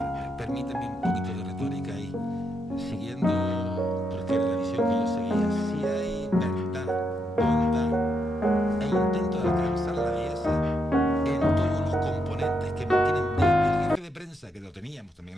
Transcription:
grand piano
Already playing: C#2 F5
0.48 B3 C#4
0.75 G#5
1.03 F#2 F#5
1.60 C#3
2.14 A#3
2.70 C#4
3.22 F#2 D#4
3.77 A#4 C#5
4.29 C#4 A#4 C#5
4.78 A#3 A#4 C#5
5.31 F2 G#3
5.82 G#4 C#5
6.32 F#2 F#3
6.87 A#4 C#5 F#5
7.38 D#2 A#3
7.92 A#4 C#5 F#5
8.42 G#3 A#4 C#5 F#5
8.92 F#3 A#4 C#5 F#5
9.44 D2 F3
9.97 A#4 D5 F5
10.45 D#2 D#4
10.92 C#4 A#4 C#5 F#5
11.41 F#1 D#4
11.93 A#4 D#5 F#5
12.41 A#4 D#5 F#5
12.90 F#4 A#4 D#5 F#5
13.37 G#1
13.42 F4
13.90 D#4 F4 B4

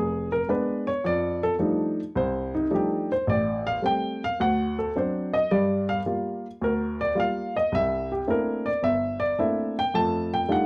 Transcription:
grand piano
Already playing: F1 G#4
0.32 A#4
0.48 G#3 B3 D4 B4
0.87 C#5
1.04 F2 D5
1.43 A4
1.59 F3 G3 A3 D4 D#4
2.15 C2 C5
2.55 D#4
2.71 F3 G3 A3 D4 D#4
2.75 G4
3.12 C5
3.27 A1 D5
3.67 F5
3.82 G3 A3 C4 G5
4.24 F5
4.40 D2 F#5
4.79 A4
4.96 F#3 C4 D4 C5
5.33 D#5
5.51 G2 G3 D5
5.89 F5
6.06 G3 A#3 F4
6.61 D2 A#4
7.01 D5
7.15 G3 A#3 F4
7.20 F5
7.56 D#5
7.72 C2 E5
8.12 G4
8.28 A3 A#3 C4 D4 E4 A#4
8.66 D5
8.83 G1 E5
9.20 D5
9.39 A3 A#3 C4 D4 E4 E5
9.79 G5
9.94 F2 A3 A5
10.34 G5
10.49 G3 A3 D4 D#4 F4 F#5

